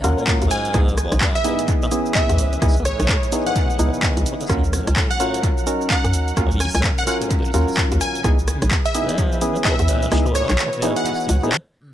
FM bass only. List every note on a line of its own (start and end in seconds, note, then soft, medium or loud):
0.04 0.15 D#2 medium
0.42 0.49 D#2 medium
0.74 1.06 C#2 loud
1.12 1.19 B1 loud
2.29 2.40 E2 medium
2.38 2.57 C#2 medium
2.62 2.94 C#2 loud
3.00 3.06 B1 loud
3.79 3.90 C#2 medium
4.17 4.24 C#2 medium
4.50 4.81 D#2 loud
4.87 4.94 C#2 loud
6.04 6.15 F#2 medium
6.13 6.32 D#2 medium
6.37 6.69 D#2 loud
6.75 6.81 C#2 loud
7.54 7.65 D#2 medium
7.92 7.99 D#2 medium
8.24 8.56 C#2 loud
8.62 8.69 B1 loud
9.79 9.90 E2 medium
9.88 10.07 C#2 medium
10.12 10.44 C#2 loud
10.50 10.56 B1 medium
11.29 11.40 C#2 medium